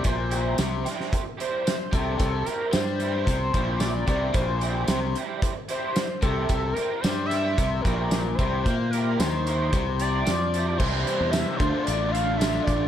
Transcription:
<<
  \new Staff \with { instrumentName = "Analog synth lead" } { \time 4/4 \key c \mixolydian \tempo 4 = 112 c''4. r4 c''4 a'8 | a'8 bes'8 c''4 c''4 d''4 | c''4. r4 c''4 a'8 | a'8 bes'8 c''8 e''4 bes'4 c''8 |
c''8 bes'8 c''4. d''4. | c''4 e''8 c''8 d''8 f''8 e''8 d''8 | }
  \new Staff \with { instrumentName = "Overdriven electric guitar" } { \time 4/4 \key c \mixolydian <g c' e' g'>8 <g c' e' g'>8 r8 <g c' e' g'>8 r8 <g c' e' g'>8 r8 <g c' e' g'>8 | r8 <g c' e' g'>8 r8 <g c' e' g'>8 r8 <g c' e' g'>8 r8 <g c' e' g'>8 | r8 <g c' e' g'>8 r8 <g c' e' g'>8 r8 <g c' e' g'>8 r8 <g c' e' g'>8 | r8 <g c' e' g'>8 r8 <g c' e' g'>8 r8 <g c' e' g'>8 r8 <g c' e' g'>8 |
r8 <g c' e' g'>8 r8 <g c' e' g'>8 r8 <g c' e' g'>8 r8 <g c' e' g'>8 | <c e g c' e'>4. <d a d' f'>4. <d a d' f'>4 | }
  \new Staff \with { instrumentName = "Overdriven electric guitar" } { \clef bass \time 4/4 \key c \mixolydian bes,4 c8 r2 c8 | c8 r8 g4 c8 bes,4 c8 | bes,4 c8 r2 c8 | c8 r8 g4 c8 bes,4 c8 |
bes4 ees4 c4 f4 | <c e g c' e'>4. <d a d' f'>4. <d a d' f'>4 | }
  \new Staff \with { instrumentName = "Fingered electric bass" } { \clef bass \time 4/4 \key c \mixolydian bes,,4 c,8 r2 c,8 | c,8 r8 g,4 c,8 bes,,4 c,8 | bes,,4 c,8 r2 c,8 | c,8 r8 g,4 c,8 bes,,4 c,8 |
bes,4 ees,4 c,4 f,4 | c,8 r16 e,8 r16 d,16 r16 a,,4. a,,8 | }
  \new DrumStaff \with { instrumentName = "Drums" } \drummode { \time 4/4 <hh bd>8 hh8 <hh sn tamb>8 <hh sn>16 sn16 <hh bd>8 hh8 <hh sn tamb>8 <hh bd>8 | <hh bd>8 hh8 <hh sn tamb>8 hh8 <hh bd>8 <hh bd>8 <hh sn tamb>8 <hh bd>8 | <hh bd>8 hh8 <hh sn tamb>8 hh8 <hh bd>8 hh8 <hh sn tamb>8 <hh bd>8 | <hh bd>8 hh8 <hh sn tamb>8 <hh sn>8 <hh bd>8 <hh bd>8 <hh sn tamb>8 <hh bd>8 |
<hh bd>8 hh8 <hh sn tamb>8 hh8 <hh bd>8 hh8 <hh sn tamb>8 hh8 | <cymc bd>8 hh8 <hh sn tamb>8 <hh bd>8 hh8 hh8 <hh sn tamb>8 <hh bd>8 | }
>>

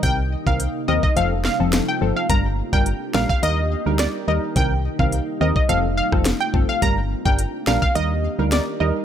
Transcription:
<<
  \new Staff \with { instrumentName = "Synth pluck" } { \time 4/4 \key g \minor \tempo 4 = 106 g''16 r8 f''16 r8 ees''16 ees''16 f''16 r16 f''16 r8 g''16 r16 f''16 | bes''16 r8 g''16 r8 f''16 f''16 ees''8. r16 d''16 r16 ees''16 r16 | g''16 r8 f''16 r8 ees''16 ees''16 f''16 r16 f''16 r8 g''16 r16 f''16 | bes''16 r8 g''16 r8 f''16 f''16 ees''8. r16 d''16 r16 ees''16 r16 | }
  \new Staff \with { instrumentName = "Ambient pad" } { \time 4/4 \key g \minor << { r1 | g'1 | r1 | g'1 | } \\ { ees'2 r2 | r1 | r1 | r2 ees'2 | } >> }
  \new Staff \with { instrumentName = "Synth stab" } { \time 4/4 \key g \minor <ees c' bes'>16 r8 <ees c' bes'>16 r8 <ees c' bes'>16 r16 <f c' a'>16 r8 <f c' a'>8. <f c' a'>8 | <g d' bes'>16 r8 <g d' bes'>16 r8 <g d' bes'>16 r16 <g ees' bes'>16 r8 <g ees' bes'>8. <g ees' bes'>8 | <ees c' bes'>16 r8 <ees c' bes'>16 r8 <ees c' bes'>16 r16 <f c' a'>16 r8 <f c' a'>16 r8 <f c' a'>16 r16 | <g d' bes'>16 r8 <g d' bes'>16 r8 <g d' bes'>16 r16 <g ees' bes'>16 r8 <g ees' bes'>8. <g ees' bes'>8 | }
  \new Staff \with { instrumentName = "FM bass" } { \clef bass \time 4/4 \key g \minor c,8. c,8 r16 ees,16 r16 f,,8. f,,8 r16 g,,16 r16 | g,,8. g,,8 r16 bes,,16 r16 ees,8. d,8 r16 ees,16 r16 | c,8. c,8 r16 ees,16 r16 f,,8. f,,8 r16 g,,16 r16 | g,,8. g,,8 r16 bes,,16 r16 ees,8. d,8 r16 ees,16 r16 | }
  \new DrumStaff \with { instrumentName = "Drums" } \drummode { \time 4/4 <hh bd>8. bd16 hh8. bd16 hh8 sn8 <hh sn>4 | <hh bd>8. bd16 hh8 sn16 bd16 hh4 <hh sn>4 | <hh bd>8. bd16 hh8. bd16 hh8. <bd ss>16 <hh sn>8 bd8 | <hh bd>8. bd16 hh8 sn16 bd16 hh4 <hh sn>4 | }
>>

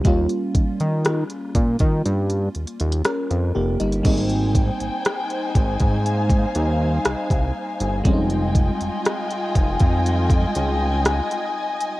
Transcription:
<<
  \new Staff \with { instrumentName = "String section" } { \time 4/4 \key aes \major \tempo 4 = 60 << { r1 | <ees' c'' aes''>1 | <f' ees'' aes''>1 | } \\ { r1 | g''2 f''2 | g''1 | } >> }
  \new Staff \with { instrumentName = "FM electric piano" } { \time 4/4 \key aes \major << { r2. <des' bes'>8 <bes g'>16 <g ees'>16~ | <g ees'>16 r2. r8. | r1 | } \\ { <g bes des' f'>2. r4 | <g bes c' ees'>1 | <g aes c' des' ees'>1 | } >> }
  \new Staff \with { instrumentName = "Analog synth bass" } { \clef bass \time 4/4 \key aes \major ees,16 r16 ees16 ees8 r16 bes,16 ees16 g,8 ees,16 ees,16 r16 f,16 f,,16 g,,16 | aes,,8. aes,,16 r8 aes,,16 aes,8. ees,8 c,16 c,16 r16 g,,16 | f,,8. f,,16 r8 f,,16 f,8. des,8. r8. | }
  \new DrumStaff \with { instrumentName = "Drums" } \drummode { \time 4/4 <hh bd>16 hh16 <hh bd>16 hh16 <hh ss>16 hh16 <hh bd>16 <hh bd>16 hh16 hh16 hh32 hh32 hh32 hh32 <hh ss>16 hh8 hh32 hh32 | <cymc hh bd>32 hh32 hh16 <hh bd>16 hh16 <hh ss>16 hh16 <hh bd>16 <hh bd>16 hh16 <hh bd>16 hh8 <hh ss>16 <hh bd>8 hh16 | <hh bd>16 hh16 <hh bd>16 hh16 <hh ss>16 hh16 <hh bd>16 <hh bd>16 hh16 <hh bd>16 hh8 <hh ss>16 hh8 hh16 | }
>>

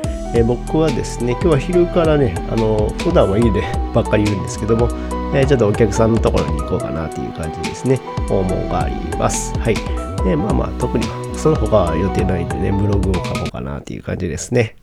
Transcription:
<<
  \new Staff \with { instrumentName = "Grand piano" } { \time 4/4 \key e \minor \tempo 4 = 142 <e' e''>8 <fis' fis''>8 r8 <g' g''>8 <a' a''>4 <b' b''>4 | <e' e''>8 <fis' fis''>8 r8 <g' g''>8 <a' a''>4 <b' b''>8 <e'' e'''>8 | <b' b''>8 <g' g''>8 r8 <a' a''>8 <b' b''>4 <dis'' dis'''>4 | <b' b''>8 <fis' fis''>8 r8 <g' g''>8 <a' a''>4 <b' b''>8 <dis'' dis'''>8 |
<e' e''>8 <fis' fis''>8 r8 <g' g''>8 <a' a''>4 <b' b''>4 | <e' e''>8 <fis' fis''>8 r8 <g' g''>8 <a' a''>4 <b' b''>8 <e'' e'''>8 | <b' b''>8 <g' g''>8 r8 <a' a''>8 <b' b''>4 <dis'' dis'''>4 | <b' b''>8 <fis' fis''>8 r8 <g' g''>8 <a' a''>4 <b' b''>8 <dis'' dis'''>8 | }
  \new Staff \with { instrumentName = "String section" } { \time 4/4 \key e \minor << { <e fis' g'>1~ | <e fis' g'>1 | dis'1~ | dis'1 |
<e g'>1~ | <e g'>1 | <dis' fis'>1~ | <dis' fis'>1 | } \\ { b1~ | b1~ | b1~ | b1~ |
b1~ | b1 | b1~ | b1 | } >> }
  \new Staff \with { instrumentName = "808-style bass" } { \clef bass \time 4/4 \key e \minor e,,8. e,,2~ e,,8 e,,8. | dis,,8. e,,8 e,16 e,,4 e,,8 e,,16 b,,8 g,16 | b,,8 b,16 b,,4~ b,,16 b,8~ b,32 b,,8~ b,,32 b,,8.~ | b,,8. b,8. b,,8. b,16 b,,16 b,,16 b,16 b,,8 b,16 |
r2. r16 e,,8. | dis,,8. e,,8 e,16 e,,4 e,,8 e,,16 b,,8 g,16 | b,,8 b,16 b,,4~ b,,16 b,8~ b,32 b,,8~ b,,32 b,,8.~ | b,,8. b,8. b,,8. b,16 b,,16 b,,16 b,4 | }
  \new DrumStaff \with { instrumentName = "Drums" } \drummode { \time 4/4 <cymc hh bd>8. <hh bd>16 r8 hh8 <hc hh sn>8 hh16 hh16 r16 bd16 hh8 | hh8. <hh bd>16 r8 <hh ss>8 sn8 bd16 hh16 <hc hh sn>16 bd16 hho8 | <hh bd>8. <hh bd>16 r8 hh8 <hc hh sn>8 hh16 hh16 r16 bd16 hh8 | hh8. <hh bd>16 r8 <hh ss>8 r8 bd16 <hh bd>16 <hc hh sn>16 bd16 hh8 |
hh8. hh16 r8 hh8 <hc hh sn>8 hh16 hh16 r16 bd16 hh8 | hh8. <hh bd>16 r8 <hh ss>8 sn8 bd16 hh16 <hc hh sn>16 bd16 hho8 | <hh bd>8. <hh bd>16 r8 hh8 <hc hh sn>8 hh16 hh16 r16 bd16 hh8 | hh8. <hh bd>16 r8 <hh ss>8 r8 bd16 <hh bd>16 <hh sn>16 sn16 <hh sn>16 sn16 | }
>>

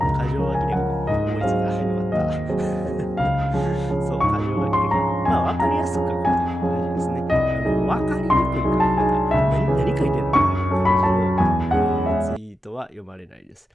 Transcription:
\new Staff \with { instrumentName = "Grand piano" } { \time 3/4 \key des \major \tempo 4 = 174 << { bes''4. aes''8 ges''4 | ees''4 f''2 | ees''2. | f''2. |
des'''4. c'''8 bes''4 | aes''4 bes''2 | aes''2. | \key cis \minor dis''2. |
bis''4. a''8 gis''4 | e''2. | cis'''4. b''8 a''4 | gis''4 fis''4 e''4 | } \\ { des,4 <f des' bes'>4 <f des' bes'>4 | aes,4 <ges c' aes'>4 <ges c' aes'>4 | ees,4 <ges c' aes'>4 <ges c' aes'>4 | des,4 <f des' aes'>4 <f des' aes'>4 |
aes,4 <f des' aes'>4 <f des' aes'>4 | f,4 <f des' aes'>4 <f des' aes'>4 | f,4 <f des' aes'>4 <f des' aes'>4 | bis,,4 <fis dis' gis'>4 <fis dis' gis'>4 |
bis,,4 <fis dis' gis'>4 <fis dis' gis'>4 | cis,4 <e cis' gis'>4 <e cis' gis'>4 | fis,4 <fis cis' a'>4 <fis cis' a'>4 | e,4 <gis cis' gis'>4 <gis cis' gis'>4 | } >> }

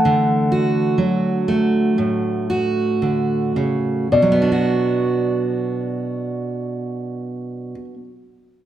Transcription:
<<
  \new Staff \with { instrumentName = "Grand piano" } { \time 4/4 \key b \minor \tempo 4 = 52 <a' fis''>2. r4 | d''1 | }
  \new Staff \with { instrumentName = "Steel-string acoustic guitar" } { \clef bass \time 4/4 \key b \minor << { r8 fis'4 a4 fis'4. | <fis b d' fis'>1 | } \\ { <d e a>4 fis4 a,4 d8 cis8 | b,1 | } >> }
>>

